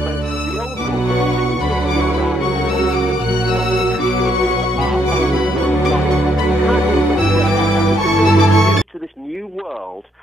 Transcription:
Already playing: D2 D3 F#4 D5 F#6
0.22 E6
0.77 B1 B2 F#3 D4 B4 F#5 D6
1.04 C#6
1.58 D2 D3 F#3 D4 B4 F#5 B5
1.86 D6
1.99 E4 C#6
2.13 B5
2.38 C#2 C#3 F#3 F#4 A#4 F#5 C#6
2.67 E6
2.94 D6
3.19 A#1 A#2 F#3 F#4 A#4 F#5 F#6
3.46 E6
3.99 B1 B2 F#3 F#4 B4 F#5 D6
4.26 C#6
4.79 C#2 C#3 F#3 F#4 B4 F#5 B5
5.06 D6
5.20 E4 C#6
5.32 B5
5.58 D2 D3 F#3 D4 B4 F#5 C#6
5.84 D6
6.10 C#6
6.37 F#3 D4 B4 F#5 B5
7.17 G1 G2 E3 E4 B4 G5 E6
7.45 D6
7.97 G1 G2 E3 E4 A4 A5 C#6
8.25 E6
8.38 D6
8.51 C#6
8.78 F#1 F#2 F#3 D4 A6

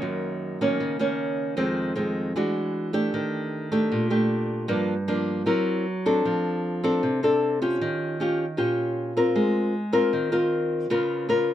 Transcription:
Already playing: D#3 A#3 C#4
0.02 F#2
0.61 D#3 A#3 C#4
0.80 C#3
0.99 D#3 A#3 C#4
1.57 F2 D#3 G#3 C4
1.96 D#3 G#3 C4
2.36 E3 G#3 D4 F#4
2.93 A3 D4 G4
3.14 D#3
3.72 A3 D4 G4
3.92 A#2
4.10 A3 D4 G4
4.68 G2 F3 A#3 D4
5.08 F3 A#3 D4
5.46 F#3 C4 E4 A#4
6.06 C4 D4 A4
6.25 F3
6.84 C4 D4 A4
7.03 C3
7.23 C4 D4 A4
7.62 C#4 F4 G4
7.81 D#3
8.20 C#4 F4 G4
8.57 A#2 C#4 F4 G4
9.17 C4 F4 A#4
9.36 G#3
9.93 C4 F4 A#4
10.13 D#3
10.32 C4 F4 A#4
10.90 C#3 B3 F4 A#4
11.29 B3 F4 A#4

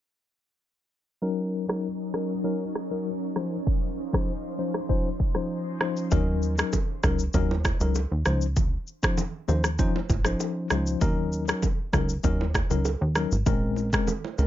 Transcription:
1.22 F#3 C#4 D#4 A#4
1.68 F#3 C#4 D#4 A#4, cross-stick
2.14 F#3 C#4 D#4 A#4, cross-stick
2.44 F#3 C#4 D#4 A#4
2.75 cross-stick
2.91 F#3 C#4 D#4 A#4
3.36 F3 C#4 D#4 C5, cross-stick
3.67 kick, shaker
3.98 shaker
4.13 F3 C#4 D#4 C5, kick, cross-stick, shaker
4.28 shaker
4.58 F3 C#4 D#4 C5, shaker
4.74 cross-stick, shaker
4.89 F3 C#4 D#4 C5, kick, shaker
5.20 kick, shaker
5.35 F3 C#4 D#4 C5, cross-stick, shaker
5.50 shaker
5.81 F3 C#4 D#4 C5, cross-stick, shaker
5.97 shaker
6.11 D#2 F#3 C#4 D#4 A#4, kick, low conga, shaker
6.42 shaker
6.58 F#3 C#4 D#4 A#4, cross-stick, shaker
6.73 kick, high bongo, low conga, shaker
7.03 C#2 F#3 C#4 D#4 A#4, kick, cross-stick, high bongo, shaker
7.19 shaker
7.34 D#2 F#3 C#4 D#4 A#4, kick, low conga, shaker
7.51 low bongo
7.65 kick, cross-stick, low bongo, shaker
7.80 C#2 F#3 C#4 D#4 A#4, high bongo, shaker
7.95 high bongo, shaker
8.11 D#2
8.25 C#2 F3 C#4 D#4 C5, cross-stick, shaker
8.42 shaker
8.56 kick, low conga, shaker
8.87 shaker
9.03 F3 C#4 D#4 C5, kick, cross-stick, shaker
9.17 high bongo, low conga, shaker
9.48 D#2 F3 C#4 D#4 C5, high bongo, shaker
9.64 cross-stick, shaker
9.79 F3 C#4 D#4 C5, kick, low conga, shaker
9.96 low bongo
10.09 G#1, kick, low bongo, shaker
10.25 F3 C#4 D#4 C5, cross-stick, high bongo, shaker
10.40 high bongo, shaker
10.70 C#2 F3 C#4 D#4 C5, cross-stick, shaker
10.87 shaker
11.01 D#2 F#3 C#4 D#4 A#4, kick, low conga, shaker
11.32 shaker
11.48 F#3 C#4 D#4 A#4, cross-stick, shaker
11.62 kick, high bongo, low conga, shaker
11.93 C#2 F#3 C#4 D#4 A#4, kick, cross-stick, high bongo, shaker
12.09 shaker
12.23 D#2 F#3 C#4 D#4 A#4, kick, low conga, shaker
12.41 low bongo
12.54 kick, cross-stick, low bongo, shaker
12.70 C#2 F#3 C#4 D#4 A#4, high bongo, shaker
12.85 high bongo, shaker
13.01 D#2
13.15 F#3 C#4 D#4 A#4, cross-stick, shaker
13.32 G#1, shaker
13.46 A#1 G#3 C4 C#4 A#4, kick, low conga, shaker
13.76 low bongo, shaker
13.93 G#3 C4 C#4 A#4, kick, cross-stick, shaker
14.07 high bongo, low conga, shaker
14.24 low bongo
14.38 C#2 G#3 C4 C#4 A#4, high bongo, shaker

